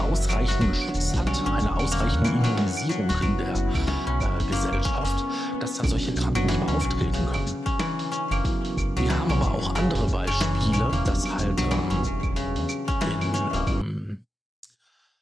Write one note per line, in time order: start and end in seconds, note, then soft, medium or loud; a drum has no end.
0.00 0.56 F#1 loud
0.00 0.64 C#3 medium
0.00 0.67 E3 medium
0.00 0.28 F#3 medium
0.00 0.61 F#3 medium
0.00 1.91 A#3 loud
0.00 0.63 B3 medium
0.00 1.26 C#4 medium
0.00 0.64 E4 medium
0.00 0.32 F#4 medium
0.00 0.60 F#4 medium
0.00 0.59 E5 medium
0.29 0.60 F#3 medium
0.29 claves medium
0.29 shaker medium
0.48 2.92 F#4 medium
0.48 open hi-hat medium
0.48 shaker soft
0.61 0.76 E1 medium
0.61 3.20 D3 medium
0.61 2.42 F#3 medium
0.61 1.09 F#3 medium
0.61 1.10 B3 medium
0.61 1.10 D4 medium
0.61 5.14 F#5 medium
0.61 kick loud
0.61 open hi-hat soft
0.61 shaker soft
0.81 claves medium
0.94 1.09 E1 loud
0.94 shaker medium
1.13 1.36 B1 loud
1.13 1.42 F#3 medium
1.13 1.42 G3 medium
1.13 1.43 B3 medium
1.13 1.43 D4 medium
1.13 kick medium
1.13 open hi-hat medium
1.13 shaker soft
1.27 1.46 C#4 medium
1.27 snare medium
1.27 open hi-hat soft
1.27 claves medium
1.27 shaker soft
1.46 1.61 G1 medium
1.46 3.87 C#4 loud
1.60 2.13 E1 medium
1.60 kick loud
1.60 shaker medium
1.79 open hi-hat medium
1.79 claves medium
1.79 shaker soft
1.91 4.52 A#3 loud
1.91 open hi-hat soft
1.91 shaker soft
2.12 2.21 E2 medium
2.24 3.28 E3 medium
2.24 claves medium
2.24 shaker medium
2.44 2.88 F#3 medium
2.44 open hi-hat medium
2.44 shaker soft
2.58 snare loud
2.58 open hi-hat soft
2.58 shaker soft
2.77 claves medium
2.89 3.21 F#3 medium
2.89 shaker medium
3.09 3.19 D1 loud
3.09 5.53 F#4 medium
3.09 open hi-hat medium
3.09 shaker soft
3.21 3.70 C#3 medium
3.21 3.70 F#3 medium
3.21 5.89 F#3 medium
3.21 3.70 B3 medium
3.21 5.17 E4 medium
3.21 3.71 E4 medium
3.21 5.17 B5 medium
3.21 kick loud
3.21 open hi-hat soft
3.21 claves medium
3.21 shaker soft
3.55 3.69 F#1 loud
3.55 shaker medium
3.74 3.97 C#2 loud
3.74 4.03 C#3 medium
3.74 4.03 F#3 medium
3.74 4.03 B3 medium
3.74 4.04 E4 medium
3.74 kick loud
3.74 open hi-hat medium
3.74 claves medium
3.74 shaker soft
3.87 4.06 C#4 medium
3.87 snare medium
3.87 open hi-hat soft
3.87 shaker soft
4.07 4.22 B1 medium
4.07 4.84 C#4 medium
4.20 4.64 F#1 medium
4.20 kick loud
4.20 claves medium
4.20 shaker medium
4.40 kick medium
4.40 open hi-hat medium
4.40 shaker soft
4.52 7.74 A#3 loud
4.52 open hi-hat soft
4.52 swell medium
4.52 shaker soft
4.72 4.82 F#1 medium
4.72 claves medium
4.85 5.04 C#4 medium
4.85 kick loud
4.85 shaker medium
5.04 5.18 F#1 loud
5.04 6.67 C#4 medium
5.04 open hi-hat medium
5.04 shaker soft
5.83 5.98 B1 medium
5.83 6.31 D3 medium
5.83 6.31 F#3 medium
5.83 6.31 B3 medium
5.83 6.32 C#4 medium
5.83 kick loud
5.83 open hi-hat medium
5.83 claves medium
5.83 shaker soft
6.03 open hi-hat soft
6.03 shaker soft
6.16 6.30 B1 loud
6.16 shaker medium
6.34 6.57 F#1 loud
6.34 6.64 D3 medium
6.34 7.19 F#3 medium
6.34 6.64 F#3 medium
6.34 6.64 B3 medium
6.34 6.64 C#4 medium
6.34 open hi-hat soft
6.34 claves medium
6.34 shaker soft
6.48 7.19 E3 medium
6.48 snare loud
6.48 open hi-hat medium
6.48 shaker soft
6.68 6.83 D2 medium
6.68 7.65 C#4 medium
6.68 open hi-hat soft
6.68 shaker soft
6.81 7.35 B1 medium
6.81 kick medium
6.81 claves medium
6.81 shaker medium
7.01 kick loud
7.01 shaker soft
7.13 8.50 C#3 medium
7.13 open hi-hat medium
7.13 shaker soft
7.34 7.43 F#1 medium
7.34 open hi-hat soft
7.34 claves medium
7.34 shaker soft
7.47 shaker medium
7.66 8.11 C#4 loud
7.66 kick loud
7.66 open hi-hat soft
7.66 shaker soft
7.79 8.50 E3 medium
7.79 snare loud
7.79 open hi-hat medium
7.79 claves medium
7.79 shaker soft
7.99 open hi-hat soft
7.99 shaker soft
8.12 9.29 C#4 medium
8.12 shaker medium
8.31 8.41 F#1 medium
8.31 10.92 A#3 medium
8.31 open hi-hat soft
8.31 claves medium
8.31 shaker soft
8.44 8.92 C#3 medium
8.44 8.92 F#3 medium
8.44 8.92 B3 medium
8.44 8.93 E4 medium
8.44 kick loud
8.44 open hi-hat medium
8.44 shaker soft
8.65 open hi-hat soft
8.65 shaker soft
8.77 8.91 F#1 loud
8.77 kick medium
8.77 claves medium
8.77 shaker medium
8.96 9.19 C#2 medium
8.96 9.25 C#3 medium
8.96 9.80 F#3 loud
8.96 9.25 F#3 medium
8.96 9.25 B3 medium
8.96 9.26 E4 medium
8.96 open hi-hat soft
8.96 shaker soft
9.10 9.80 E3 loud
9.10 snare loud
9.10 open hi-hat medium
9.10 shaker soft
9.29 9.44 B1 medium
9.29 10.27 C#4 medium
9.29 open hi-hat soft
9.29 claves medium
9.29 shaker soft
9.43 9.86 F#1 medium
9.43 kick loud
9.43 shaker medium
9.63 shaker soft
9.75 11.10 C#3 medium
9.75 open hi-hat medium
9.75 claves medium
9.75 shaker soft
9.95 10.04 F#1 medium
9.95 open hi-hat soft
9.95 shaker soft
10.08 kick loud
10.08 shaker medium
10.27 10.59 F#1 loud
10.27 10.73 C#4 loud
10.27 open hi-hat soft
10.27 claves medium
10.27 shaker soft
10.40 11.11 E3 loud
10.40 snare loud
10.40 open hi-hat medium
10.40 shaker soft
10.60 10.69 F#1 medium
10.60 open hi-hat soft
10.60 shaker soft
10.73 10.87 B1 medium
10.73 11.90 C#4 medium
10.73 claves medium
10.73 shaker medium
10.92 11.02 E1 medium
10.92 13.53 A#3 medium
10.92 open hi-hat soft
10.92 shaker soft
11.05 11.20 E1 loud
11.05 11.53 F#3 medium
11.05 11.53 G3 medium
11.05 11.53 B3 medium
11.05 11.54 D4 medium
11.05 kick loud
11.05 open hi-hat medium
11.05 shaker soft
11.25 open hi-hat soft
11.25 claves medium
11.25 shaker soft
11.38 11.52 E1 loud
11.38 shaker medium
11.57 11.80 B1 loud
11.57 11.86 F#3 medium
11.57 12.41 F#3 loud
11.57 11.86 G3 medium
11.57 11.86 B3 medium
11.57 11.86 D4 medium
11.57 open hi-hat soft
11.57 shaker soft
11.71 12.41 E3 medium
11.71 snare loud
11.71 open hi-hat medium
11.71 claves medium
11.71 shaker soft
11.90 12.05 G1 medium
11.90 12.87 C#4 medium
11.90 open hi-hat soft
11.90 shaker soft
12.04 12.57 E1 medium
12.04 kick medium
12.04 shaker medium
12.23 kick loud
12.23 claves medium
12.23 shaker soft
12.36 13.71 C#3 medium
12.36 open hi-hat medium
12.36 shaker soft
12.56 12.65 E2 loud
12.56 open hi-hat soft
12.56 shaker soft
12.69 claves medium
12.69 shaker medium
12.88 13.33 C#4 loud
12.88 kick loud
12.88 open hi-hat soft
12.88 shaker soft
13.01 13.71 E3 loud
13.01 snare loud
13.01 open hi-hat medium
13.01 shaker soft
13.21 open hi-hat soft
13.21 claves medium
13.21 shaker soft
13.34 13.81 C#4 medium
13.34 shaker medium
13.53 13.63 D1 loud
13.53 13.81 A#3 medium
13.53 open hi-hat soft
13.53 shaker soft
13.66 13.81 C#3 medium
13.66 13.81 F#3 medium
13.66 13.81 B3 medium
13.66 13.81 E4 medium
13.66 kick loud
13.66 open hi-hat medium
13.66 claves medium
13.66 shaker soft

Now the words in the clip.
ausreichenden Schutz hat, eine ausreichende Immunisierung in der äh, Gesellschaft, dass dann solche Kranken nicht mehr auftreten können. Wir haben aber auch andere Beispiele, dass halt ähm, in ähm,